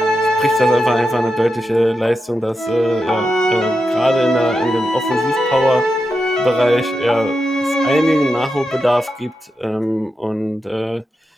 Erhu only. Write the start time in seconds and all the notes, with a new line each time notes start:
Already playing: A5
2.57 E5
2.82 E5
3.02 A5
3.10 F#5
3.62 E5
4.63 B5
5.10 A5
5.36 B5
5.62 A5
6.06 A5
6.12 F#5
6.36 E5
6.61 C#5
7.12 C#5
8.71 E5
8.81 C#5
8.88 B4
8.96 C#5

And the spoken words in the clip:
spricht das einfach einfach eine deutliche Leistung, dass äh, ja, äh, gerade in, der, in dem Offensiv-Power-Bereich ja, es einigen Nachholbedarf gibt ähm, und äh,